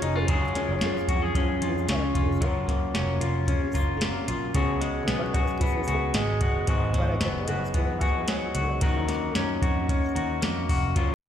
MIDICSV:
0, 0, Header, 1, 5, 480
1, 0, Start_track
1, 0, Key_signature, 6, "major"
1, 0, Tempo, 533808
1, 254, Time_signature, 4, 2, 24, 8
1, 10017, End_track
2, 0, Start_track
2, 0, Title_t, "Clean electric guitar"
2, 0, Program_c, 0, 27
2, 5, Note_on_c, 0, 68, 57
2, 19, Note_on_c, 0, 65, 57
2, 26, Note_on_c, 0, 61, 42
2, 246, Note_on_c, 0, 54, 66
2, 247, Note_off_c, 0, 61, 0
2, 249, Note_off_c, 0, 68, 0
2, 250, Note_off_c, 0, 65, 0
2, 254, Note_on_c, 0, 56, 60
2, 258, Note_on_c, 0, 61, 69
2, 261, Note_on_c, 0, 65, 81
2, 267, Note_on_c, 0, 68, 73
2, 479, Note_off_c, 0, 68, 0
2, 490, Note_off_c, 0, 54, 0
2, 490, Note_on_c, 0, 68, 49
2, 493, Note_off_c, 0, 65, 0
2, 494, Note_off_c, 0, 56, 0
2, 496, Note_off_c, 0, 61, 0
2, 503, Note_on_c, 0, 65, 52
2, 516, Note_on_c, 0, 61, 42
2, 731, Note_off_c, 0, 68, 0
2, 732, Note_off_c, 0, 61, 0
2, 732, Note_on_c, 0, 56, 65
2, 738, Note_off_c, 0, 65, 0
2, 743, Note_on_c, 0, 61, 67
2, 748, Note_on_c, 0, 65, 66
2, 752, Note_on_c, 0, 68, 70
2, 1207, Note_off_c, 0, 56, 0
2, 1208, Note_on_c, 0, 54, 74
2, 1215, Note_off_c, 0, 68, 0
2, 1216, Note_off_c, 0, 61, 0
2, 1218, Note_on_c, 0, 56, 77
2, 1220, Note_on_c, 0, 61, 77
2, 1221, Note_off_c, 0, 65, 0
2, 1225, Note_on_c, 0, 65, 76
2, 1225, Note_on_c, 0, 68, 80
2, 1675, Note_off_c, 0, 56, 0
2, 1685, Note_on_c, 0, 56, 56
2, 1694, Note_off_c, 0, 61, 0
2, 1697, Note_on_c, 0, 61, 66
2, 1698, Note_off_c, 0, 68, 0
2, 1701, Note_off_c, 0, 65, 0
2, 1705, Note_on_c, 0, 65, 61
2, 1710, Note_on_c, 0, 68, 67
2, 1712, Note_off_c, 0, 54, 0
2, 1915, Note_off_c, 0, 68, 0
2, 1926, Note_on_c, 0, 68, 49
2, 1928, Note_off_c, 0, 56, 0
2, 1928, Note_off_c, 0, 65, 0
2, 1934, Note_off_c, 0, 61, 0
2, 1939, Note_on_c, 0, 65, 46
2, 1951, Note_on_c, 0, 61, 37
2, 2159, Note_off_c, 0, 61, 0
2, 2163, Note_on_c, 0, 54, 72
2, 2167, Note_off_c, 0, 65, 0
2, 2168, Note_off_c, 0, 68, 0
2, 2170, Note_on_c, 0, 61, 72
2, 2178, Note_on_c, 0, 65, 76
2, 2182, Note_on_c, 0, 70, 68
2, 2639, Note_off_c, 0, 54, 0
2, 2643, Note_on_c, 0, 54, 64
2, 2649, Note_off_c, 0, 61, 0
2, 2650, Note_off_c, 0, 65, 0
2, 2653, Note_on_c, 0, 61, 63
2, 2656, Note_off_c, 0, 70, 0
2, 2661, Note_on_c, 0, 65, 76
2, 2666, Note_on_c, 0, 70, 76
2, 2873, Note_off_c, 0, 70, 0
2, 2884, Note_on_c, 0, 70, 52
2, 2885, Note_off_c, 0, 65, 0
2, 2886, Note_off_c, 0, 54, 0
2, 2891, Note_off_c, 0, 61, 0
2, 2896, Note_on_c, 0, 65, 50
2, 2909, Note_on_c, 0, 61, 42
2, 3351, Note_off_c, 0, 70, 0
2, 3361, Note_on_c, 0, 70, 52
2, 3364, Note_off_c, 0, 65, 0
2, 3375, Note_on_c, 0, 65, 51
2, 3381, Note_off_c, 0, 61, 0
2, 3384, Note_on_c, 0, 61, 43
2, 3601, Note_off_c, 0, 61, 0
2, 3604, Note_on_c, 0, 54, 57
2, 3605, Note_off_c, 0, 70, 0
2, 3608, Note_off_c, 0, 65, 0
2, 3611, Note_on_c, 0, 61, 67
2, 3619, Note_on_c, 0, 65, 61
2, 3626, Note_on_c, 0, 70, 64
2, 4079, Note_on_c, 0, 49, 71
2, 4081, Note_off_c, 0, 54, 0
2, 4084, Note_off_c, 0, 61, 0
2, 4084, Note_on_c, 0, 56, 67
2, 4087, Note_on_c, 0, 59, 68
2, 4091, Note_off_c, 0, 65, 0
2, 4093, Note_off_c, 0, 70, 0
2, 4095, Note_on_c, 0, 66, 67
2, 4096, Note_on_c, 0, 68, 74
2, 4559, Note_off_c, 0, 56, 0
2, 4563, Note_off_c, 0, 49, 0
2, 4563, Note_on_c, 0, 56, 58
2, 4568, Note_off_c, 0, 59, 0
2, 4572, Note_on_c, 0, 59, 70
2, 4574, Note_off_c, 0, 66, 0
2, 4578, Note_on_c, 0, 66, 62
2, 4583, Note_off_c, 0, 68, 0
2, 4587, Note_on_c, 0, 68, 69
2, 4790, Note_off_c, 0, 68, 0
2, 4801, Note_off_c, 0, 66, 0
2, 4801, Note_on_c, 0, 68, 55
2, 4805, Note_off_c, 0, 56, 0
2, 4810, Note_off_c, 0, 59, 0
2, 4812, Note_on_c, 0, 66, 50
2, 4825, Note_on_c, 0, 59, 43
2, 5273, Note_off_c, 0, 68, 0
2, 5277, Note_on_c, 0, 68, 52
2, 5286, Note_off_c, 0, 66, 0
2, 5290, Note_on_c, 0, 66, 46
2, 5298, Note_off_c, 0, 59, 0
2, 5302, Note_on_c, 0, 59, 50
2, 5512, Note_on_c, 0, 56, 61
2, 5514, Note_off_c, 0, 59, 0
2, 5520, Note_off_c, 0, 66, 0
2, 5522, Note_off_c, 0, 68, 0
2, 5525, Note_on_c, 0, 59, 66
2, 5531, Note_on_c, 0, 66, 73
2, 5539, Note_on_c, 0, 68, 67
2, 5997, Note_on_c, 0, 44, 58
2, 5997, Note_on_c, 0, 51, 59
2, 5998, Note_off_c, 0, 56, 0
2, 6002, Note_off_c, 0, 59, 0
2, 6002, Note_on_c, 0, 54, 70
2, 6006, Note_off_c, 0, 66, 0
2, 6006, Note_on_c, 0, 59, 78
2, 6008, Note_off_c, 0, 68, 0
2, 6009, Note_on_c, 0, 63, 68
2, 6012, Note_on_c, 0, 68, 69
2, 6475, Note_off_c, 0, 54, 0
2, 6478, Note_off_c, 0, 59, 0
2, 6478, Note_on_c, 0, 54, 64
2, 6482, Note_off_c, 0, 44, 0
2, 6489, Note_on_c, 0, 59, 68
2, 6490, Note_off_c, 0, 68, 0
2, 6491, Note_off_c, 0, 63, 0
2, 6494, Note_on_c, 0, 63, 67
2, 6503, Note_on_c, 0, 68, 64
2, 6707, Note_off_c, 0, 68, 0
2, 6715, Note_off_c, 0, 63, 0
2, 6717, Note_on_c, 0, 68, 61
2, 6720, Note_off_c, 0, 59, 0
2, 6723, Note_off_c, 0, 54, 0
2, 6726, Note_on_c, 0, 63, 50
2, 6731, Note_on_c, 0, 59, 52
2, 6740, Note_on_c, 0, 54, 47
2, 7190, Note_off_c, 0, 68, 0
2, 7201, Note_on_c, 0, 68, 66
2, 7207, Note_off_c, 0, 63, 0
2, 7210, Note_off_c, 0, 59, 0
2, 7210, Note_on_c, 0, 63, 49
2, 7219, Note_on_c, 0, 59, 54
2, 7222, Note_off_c, 0, 54, 0
2, 7225, Note_on_c, 0, 54, 48
2, 7428, Note_off_c, 0, 54, 0
2, 7439, Note_off_c, 0, 59, 0
2, 7439, Note_on_c, 0, 54, 61
2, 7444, Note_off_c, 0, 63, 0
2, 7445, Note_off_c, 0, 68, 0
2, 7450, Note_on_c, 0, 59, 66
2, 7454, Note_on_c, 0, 63, 68
2, 7463, Note_on_c, 0, 68, 73
2, 7915, Note_off_c, 0, 51, 0
2, 7919, Note_on_c, 0, 51, 64
2, 7923, Note_off_c, 0, 54, 0
2, 7925, Note_off_c, 0, 59, 0
2, 7926, Note_on_c, 0, 54, 68
2, 7929, Note_on_c, 0, 61, 71
2, 7930, Note_off_c, 0, 63, 0
2, 7933, Note_off_c, 0, 68, 0
2, 7934, Note_on_c, 0, 63, 77
2, 7937, Note_on_c, 0, 70, 81
2, 8400, Note_off_c, 0, 54, 0
2, 8403, Note_on_c, 0, 54, 68
2, 8405, Note_off_c, 0, 51, 0
2, 8407, Note_off_c, 0, 61, 0
2, 8408, Note_off_c, 0, 63, 0
2, 8410, Note_on_c, 0, 61, 67
2, 8419, Note_on_c, 0, 63, 71
2, 8422, Note_off_c, 0, 70, 0
2, 8425, Note_on_c, 0, 70, 79
2, 8634, Note_off_c, 0, 70, 0
2, 8645, Note_on_c, 0, 70, 53
2, 8647, Note_off_c, 0, 54, 0
2, 8649, Note_off_c, 0, 63, 0
2, 8650, Note_off_c, 0, 61, 0
2, 8660, Note_on_c, 0, 63, 56
2, 8671, Note_on_c, 0, 61, 44
2, 9123, Note_off_c, 0, 70, 0
2, 9127, Note_on_c, 0, 70, 58
2, 9131, Note_off_c, 0, 63, 0
2, 9142, Note_on_c, 0, 63, 50
2, 9150, Note_off_c, 0, 61, 0
2, 9153, Note_on_c, 0, 61, 43
2, 9366, Note_off_c, 0, 61, 0
2, 9369, Note_on_c, 0, 54, 68
2, 9370, Note_off_c, 0, 63, 0
2, 9370, Note_off_c, 0, 70, 0
2, 9377, Note_on_c, 0, 61, 64
2, 9381, Note_on_c, 0, 63, 70
2, 9392, Note_on_c, 0, 70, 74
2, 9844, Note_off_c, 0, 54, 0
2, 9848, Note_on_c, 0, 54, 64
2, 9851, Note_off_c, 0, 61, 0
2, 9855, Note_on_c, 0, 61, 71
2, 9856, Note_off_c, 0, 63, 0
2, 9860, Note_off_c, 0, 70, 0
2, 9860, Note_on_c, 0, 65, 75
2, 9864, Note_on_c, 0, 70, 71
2, 10017, Note_off_c, 0, 54, 0
2, 10017, Note_off_c, 0, 61, 0
2, 10017, Note_off_c, 0, 65, 0
2, 10017, Note_off_c, 0, 70, 0
2, 10017, End_track
3, 0, Start_track
3, 0, Title_t, "Clean electric guitar"
3, 0, Program_c, 1, 27
3, 0, Note_on_c, 1, 61, 58
3, 0, Note_on_c, 1, 68, 61
3, 20, Note_on_c, 1, 63, 61
3, 139, Note_off_c, 1, 63, 0
3, 139, Note_on_c, 1, 65, 50
3, 251, Note_off_c, 1, 68, 0
3, 258, Note_on_c, 1, 54, 92
3, 262, Note_on_c, 1, 68, 78
3, 494, Note_off_c, 1, 61, 0
3, 497, Note_on_c, 1, 61, 57
3, 726, Note_off_c, 1, 65, 0
3, 737, Note_on_c, 1, 65, 56
3, 975, Note_off_c, 1, 68, 0
3, 978, Note_on_c, 1, 66, 64
3, 1098, Note_off_c, 1, 66, 0
3, 1098, Note_on_c, 1, 68, 55
3, 1215, Note_off_c, 1, 61, 0
3, 1219, Note_on_c, 1, 61, 54
3, 1452, Note_off_c, 1, 65, 0
3, 1455, Note_on_c, 1, 65, 56
3, 1690, Note_off_c, 1, 61, 0
3, 1693, Note_on_c, 1, 61, 55
3, 1926, Note_off_c, 1, 65, 0
3, 1929, Note_on_c, 1, 65, 53
3, 2165, Note_off_c, 1, 54, 0
3, 2168, Note_on_c, 1, 54, 85
3, 2172, Note_off_c, 1, 68, 0
3, 2176, Note_off_c, 1, 65, 0
3, 2176, Note_on_c, 1, 65, 61
3, 2404, Note_off_c, 1, 61, 0
3, 2407, Note_on_c, 1, 58, 59
3, 2648, Note_on_c, 1, 61, 57
3, 2875, Note_off_c, 1, 65, 0
3, 2885, Note_on_c, 1, 65, 59
3, 3123, Note_off_c, 1, 61, 0
3, 3126, Note_on_c, 1, 61, 58
3, 3360, Note_off_c, 1, 65, 0
3, 3370, Note_on_c, 1, 65, 69
3, 3601, Note_off_c, 1, 58, 0
3, 3612, Note_on_c, 1, 58, 55
3, 3837, Note_off_c, 1, 65, 0
3, 3847, Note_on_c, 1, 65, 70
3, 4084, Note_off_c, 1, 54, 0
3, 4088, Note_off_c, 1, 65, 0
3, 4088, Note_on_c, 1, 49, 80
3, 4093, Note_on_c, 1, 66, 68
3, 4138, Note_off_c, 1, 58, 0
3, 4325, Note_on_c, 1, 56, 55
3, 4558, Note_off_c, 1, 61, 0
3, 4561, Note_on_c, 1, 59, 55
3, 4799, Note_off_c, 1, 66, 0
3, 4803, Note_on_c, 1, 66, 63
3, 5041, Note_off_c, 1, 59, 0
3, 5045, Note_on_c, 1, 59, 62
3, 5282, Note_off_c, 1, 66, 0
3, 5286, Note_on_c, 1, 66, 62
3, 5524, Note_off_c, 1, 56, 0
3, 5528, Note_on_c, 1, 56, 63
3, 5762, Note_off_c, 1, 66, 0
3, 5765, Note_on_c, 1, 66, 62
3, 6005, Note_on_c, 1, 44, 84
3, 6007, Note_off_c, 1, 49, 0
3, 6008, Note_off_c, 1, 66, 0
3, 6011, Note_on_c, 1, 66, 76
3, 6239, Note_off_c, 1, 56, 0
3, 6243, Note_on_c, 1, 54, 57
3, 6480, Note_off_c, 1, 59, 0
3, 6484, Note_on_c, 1, 59, 52
3, 6726, Note_off_c, 1, 66, 0
3, 6730, Note_on_c, 1, 66, 58
3, 6955, Note_off_c, 1, 59, 0
3, 6966, Note_on_c, 1, 59, 62
3, 7202, Note_off_c, 1, 66, 0
3, 7205, Note_on_c, 1, 66, 69
3, 7445, Note_off_c, 1, 54, 0
3, 7449, Note_on_c, 1, 54, 54
3, 7684, Note_off_c, 1, 66, 0
3, 7688, Note_on_c, 1, 66, 64
3, 7928, Note_off_c, 1, 44, 0
3, 7928, Note_on_c, 1, 51, 81
3, 7932, Note_off_c, 1, 66, 0
3, 7935, Note_on_c, 1, 66, 77
3, 7976, Note_off_c, 1, 59, 0
3, 8168, Note_off_c, 1, 54, 0
3, 8171, Note_on_c, 1, 58, 57
3, 8411, Note_on_c, 1, 61, 50
3, 8650, Note_off_c, 1, 66, 0
3, 8654, Note_on_c, 1, 66, 64
3, 8891, Note_off_c, 1, 61, 0
3, 8895, Note_on_c, 1, 61, 54
3, 9128, Note_off_c, 1, 66, 0
3, 9132, Note_on_c, 1, 66, 62
3, 9364, Note_off_c, 1, 58, 0
3, 9368, Note_on_c, 1, 58, 53
3, 9612, Note_off_c, 1, 66, 0
3, 9616, Note_on_c, 1, 66, 65
3, 9852, Note_off_c, 1, 51, 0
3, 9858, Note_on_c, 1, 54, 89
3, 9859, Note_off_c, 1, 66, 0
3, 9862, Note_on_c, 1, 65, 76
3, 10017, Note_off_c, 1, 54, 0
3, 10017, Note_off_c, 1, 58, 0
3, 10017, Note_off_c, 1, 61, 0
3, 10017, Note_off_c, 1, 65, 0
3, 10017, End_track
4, 0, Start_track
4, 0, Title_t, "Picked electric bass"
4, 0, Program_c, 2, 34
4, 19, Note_on_c, 2, 29, 84
4, 221, Note_off_c, 2, 29, 0
4, 258, Note_on_c, 2, 30, 94
4, 460, Note_off_c, 2, 30, 0
4, 618, Note_on_c, 2, 30, 77
4, 718, Note_off_c, 2, 30, 0
4, 738, Note_on_c, 2, 42, 75
4, 939, Note_off_c, 2, 42, 0
4, 972, Note_on_c, 2, 41, 81
4, 1176, Note_off_c, 2, 41, 0
4, 1213, Note_on_c, 2, 42, 82
4, 1417, Note_off_c, 2, 42, 0
4, 1454, Note_on_c, 2, 41, 84
4, 1657, Note_off_c, 2, 41, 0
4, 1692, Note_on_c, 2, 37, 81
4, 1896, Note_off_c, 2, 37, 0
4, 1933, Note_on_c, 2, 29, 84
4, 2136, Note_off_c, 2, 29, 0
4, 2174, Note_on_c, 2, 30, 81
4, 2580, Note_off_c, 2, 30, 0
4, 2653, Note_on_c, 2, 29, 81
4, 2856, Note_off_c, 2, 29, 0
4, 2886, Note_on_c, 2, 29, 66
4, 3193, Note_off_c, 2, 29, 0
4, 3367, Note_on_c, 2, 30, 82
4, 3775, Note_off_c, 2, 30, 0
4, 3851, Note_on_c, 2, 35, 76
4, 4054, Note_off_c, 2, 35, 0
4, 4088, Note_on_c, 2, 37, 103
4, 4496, Note_off_c, 2, 37, 0
4, 4571, Note_on_c, 2, 35, 83
4, 4773, Note_off_c, 2, 35, 0
4, 4805, Note_on_c, 2, 35, 72
4, 5112, Note_off_c, 2, 35, 0
4, 5285, Note_on_c, 2, 37, 75
4, 5490, Note_off_c, 2, 37, 0
4, 5524, Note_on_c, 2, 32, 80
4, 5729, Note_off_c, 2, 32, 0
4, 5766, Note_on_c, 2, 30, 87
4, 5970, Note_off_c, 2, 30, 0
4, 6005, Note_on_c, 2, 32, 101
4, 6414, Note_off_c, 2, 32, 0
4, 6488, Note_on_c, 2, 30, 89
4, 6692, Note_off_c, 2, 30, 0
4, 6731, Note_on_c, 2, 30, 75
4, 7654, Note_off_c, 2, 30, 0
4, 7686, Note_on_c, 2, 37, 84
4, 7891, Note_off_c, 2, 37, 0
4, 7930, Note_on_c, 2, 39, 92
4, 8338, Note_off_c, 2, 39, 0
4, 8411, Note_on_c, 2, 42, 70
4, 8615, Note_off_c, 2, 42, 0
4, 8651, Note_on_c, 2, 41, 75
4, 8957, Note_off_c, 2, 41, 0
4, 9134, Note_on_c, 2, 39, 79
4, 9337, Note_off_c, 2, 39, 0
4, 9375, Note_on_c, 2, 41, 87
4, 9578, Note_off_c, 2, 41, 0
4, 9616, Note_on_c, 2, 29, 74
4, 9819, Note_off_c, 2, 29, 0
4, 9855, Note_on_c, 2, 30, 93
4, 10017, Note_off_c, 2, 30, 0
4, 10017, End_track
5, 0, Start_track
5, 0, Title_t, "Drums"
5, 19, Note_on_c, 9, 42, 75
5, 109, Note_off_c, 9, 42, 0
5, 254, Note_on_c, 9, 42, 86
5, 256, Note_on_c, 9, 36, 101
5, 343, Note_off_c, 9, 42, 0
5, 346, Note_off_c, 9, 36, 0
5, 497, Note_on_c, 9, 38, 37
5, 498, Note_on_c, 9, 42, 64
5, 587, Note_off_c, 9, 38, 0
5, 588, Note_off_c, 9, 42, 0
5, 731, Note_on_c, 9, 38, 95
5, 733, Note_on_c, 9, 42, 80
5, 821, Note_off_c, 9, 38, 0
5, 823, Note_off_c, 9, 42, 0
5, 973, Note_on_c, 9, 36, 81
5, 977, Note_on_c, 9, 42, 69
5, 1063, Note_off_c, 9, 36, 0
5, 1067, Note_off_c, 9, 42, 0
5, 1212, Note_on_c, 9, 36, 81
5, 1217, Note_on_c, 9, 42, 81
5, 1302, Note_off_c, 9, 36, 0
5, 1307, Note_off_c, 9, 42, 0
5, 1456, Note_on_c, 9, 42, 62
5, 1546, Note_off_c, 9, 42, 0
5, 1695, Note_on_c, 9, 42, 77
5, 1700, Note_on_c, 9, 38, 96
5, 1785, Note_off_c, 9, 42, 0
5, 1790, Note_off_c, 9, 38, 0
5, 1933, Note_on_c, 9, 36, 80
5, 1935, Note_on_c, 9, 42, 72
5, 2023, Note_off_c, 9, 36, 0
5, 2025, Note_off_c, 9, 42, 0
5, 2172, Note_on_c, 9, 36, 104
5, 2174, Note_on_c, 9, 42, 94
5, 2262, Note_off_c, 9, 36, 0
5, 2264, Note_off_c, 9, 42, 0
5, 2410, Note_on_c, 9, 36, 81
5, 2416, Note_on_c, 9, 38, 31
5, 2417, Note_on_c, 9, 42, 61
5, 2500, Note_off_c, 9, 36, 0
5, 2506, Note_off_c, 9, 38, 0
5, 2507, Note_off_c, 9, 42, 0
5, 2650, Note_on_c, 9, 38, 88
5, 2652, Note_on_c, 9, 42, 77
5, 2740, Note_off_c, 9, 38, 0
5, 2742, Note_off_c, 9, 42, 0
5, 2889, Note_on_c, 9, 42, 76
5, 2979, Note_off_c, 9, 42, 0
5, 3126, Note_on_c, 9, 36, 91
5, 3129, Note_on_c, 9, 42, 82
5, 3216, Note_off_c, 9, 36, 0
5, 3219, Note_off_c, 9, 42, 0
5, 3367, Note_on_c, 9, 36, 81
5, 3372, Note_on_c, 9, 42, 62
5, 3457, Note_off_c, 9, 36, 0
5, 3462, Note_off_c, 9, 42, 0
5, 3606, Note_on_c, 9, 42, 85
5, 3611, Note_on_c, 9, 38, 100
5, 3696, Note_off_c, 9, 42, 0
5, 3701, Note_off_c, 9, 38, 0
5, 3850, Note_on_c, 9, 42, 74
5, 3940, Note_off_c, 9, 42, 0
5, 4087, Note_on_c, 9, 36, 101
5, 4087, Note_on_c, 9, 42, 92
5, 4177, Note_off_c, 9, 36, 0
5, 4177, Note_off_c, 9, 42, 0
5, 4329, Note_on_c, 9, 38, 34
5, 4330, Note_on_c, 9, 42, 63
5, 4419, Note_off_c, 9, 38, 0
5, 4420, Note_off_c, 9, 42, 0
5, 4565, Note_on_c, 9, 38, 99
5, 4567, Note_on_c, 9, 42, 77
5, 4655, Note_off_c, 9, 38, 0
5, 4657, Note_off_c, 9, 42, 0
5, 4803, Note_on_c, 9, 36, 84
5, 4806, Note_on_c, 9, 42, 65
5, 4893, Note_off_c, 9, 36, 0
5, 4896, Note_off_c, 9, 42, 0
5, 5042, Note_on_c, 9, 36, 93
5, 5044, Note_on_c, 9, 42, 73
5, 5132, Note_off_c, 9, 36, 0
5, 5134, Note_off_c, 9, 42, 0
5, 5284, Note_on_c, 9, 42, 58
5, 5374, Note_off_c, 9, 42, 0
5, 5521, Note_on_c, 9, 42, 90
5, 5525, Note_on_c, 9, 38, 98
5, 5611, Note_off_c, 9, 42, 0
5, 5615, Note_off_c, 9, 38, 0
5, 5761, Note_on_c, 9, 42, 74
5, 5764, Note_on_c, 9, 36, 91
5, 5851, Note_off_c, 9, 42, 0
5, 5854, Note_off_c, 9, 36, 0
5, 6001, Note_on_c, 9, 42, 86
5, 6003, Note_on_c, 9, 36, 106
5, 6091, Note_off_c, 9, 42, 0
5, 6093, Note_off_c, 9, 36, 0
5, 6241, Note_on_c, 9, 36, 87
5, 6241, Note_on_c, 9, 38, 35
5, 6241, Note_on_c, 9, 42, 65
5, 6330, Note_off_c, 9, 38, 0
5, 6331, Note_off_c, 9, 36, 0
5, 6331, Note_off_c, 9, 42, 0
5, 6480, Note_on_c, 9, 38, 94
5, 6482, Note_on_c, 9, 42, 85
5, 6570, Note_off_c, 9, 38, 0
5, 6572, Note_off_c, 9, 42, 0
5, 6722, Note_on_c, 9, 42, 73
5, 6812, Note_off_c, 9, 42, 0
5, 6961, Note_on_c, 9, 36, 86
5, 6961, Note_on_c, 9, 42, 68
5, 7051, Note_off_c, 9, 36, 0
5, 7051, Note_off_c, 9, 42, 0
5, 7203, Note_on_c, 9, 36, 83
5, 7205, Note_on_c, 9, 42, 60
5, 7293, Note_off_c, 9, 36, 0
5, 7295, Note_off_c, 9, 42, 0
5, 7442, Note_on_c, 9, 42, 84
5, 7447, Note_on_c, 9, 38, 95
5, 7532, Note_off_c, 9, 42, 0
5, 7537, Note_off_c, 9, 38, 0
5, 7685, Note_on_c, 9, 42, 70
5, 7775, Note_off_c, 9, 42, 0
5, 7924, Note_on_c, 9, 42, 85
5, 7927, Note_on_c, 9, 36, 110
5, 8014, Note_off_c, 9, 42, 0
5, 8017, Note_off_c, 9, 36, 0
5, 8169, Note_on_c, 9, 38, 30
5, 8170, Note_on_c, 9, 42, 62
5, 8259, Note_off_c, 9, 38, 0
5, 8260, Note_off_c, 9, 42, 0
5, 8409, Note_on_c, 9, 38, 98
5, 8411, Note_on_c, 9, 42, 75
5, 8499, Note_off_c, 9, 38, 0
5, 8501, Note_off_c, 9, 42, 0
5, 8649, Note_on_c, 9, 36, 89
5, 8656, Note_on_c, 9, 42, 70
5, 8739, Note_off_c, 9, 36, 0
5, 8746, Note_off_c, 9, 42, 0
5, 8890, Note_on_c, 9, 36, 93
5, 8896, Note_on_c, 9, 42, 76
5, 8980, Note_off_c, 9, 36, 0
5, 8986, Note_off_c, 9, 42, 0
5, 9139, Note_on_c, 9, 42, 61
5, 9228, Note_off_c, 9, 42, 0
5, 9373, Note_on_c, 9, 42, 76
5, 9377, Note_on_c, 9, 38, 96
5, 9463, Note_off_c, 9, 42, 0
5, 9467, Note_off_c, 9, 38, 0
5, 9613, Note_on_c, 9, 36, 85
5, 9616, Note_on_c, 9, 46, 72
5, 9703, Note_off_c, 9, 36, 0
5, 9706, Note_off_c, 9, 46, 0
5, 9854, Note_on_c, 9, 36, 102
5, 9855, Note_on_c, 9, 42, 87
5, 9943, Note_off_c, 9, 36, 0
5, 9945, Note_off_c, 9, 42, 0
5, 10017, End_track
0, 0, End_of_file